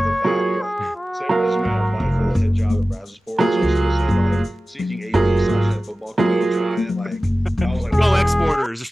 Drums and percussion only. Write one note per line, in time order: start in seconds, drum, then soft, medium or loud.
2.35 shaker soft
2.58 shaker soft
2.70 high conga soft
2.70 shaker soft
2.92 shaker soft
3.06 shaker medium
3.27 shaker soft
3.41 high conga medium
3.41 low conga medium
3.41 shaker soft
3.62 shaker soft
3.75 shaker medium
3.98 shaker soft
4.10 low conga medium
4.10 shaker soft
4.33 high conga medium
4.33 shaker soft
4.44 shaker medium
4.67 shaker soft
4.79 low conga medium
4.79 shaker soft
5.01 shaker soft
5.14 shaker medium
5.36 shaker soft
5.49 high conga soft
5.49 shaker soft
5.71 shaker soft
5.84 shaker medium
6.07 shaker soft
6.19 high conga medium
6.19 low conga medium
6.19 shaker soft
6.41 high conga soft
6.41 shaker soft
6.53 shaker medium
6.77 high conga medium
6.77 shaker soft
6.89 low conga medium
6.89 shaker soft
7.11 high conga soft
7.11 shaker soft
7.24 shaker medium
7.46 shaker soft
7.58 low conga medium
7.58 shaker soft
7.81 shaker soft
7.94 shaker medium
8.17 shaker soft
8.29 shaker medium
8.50 shaker soft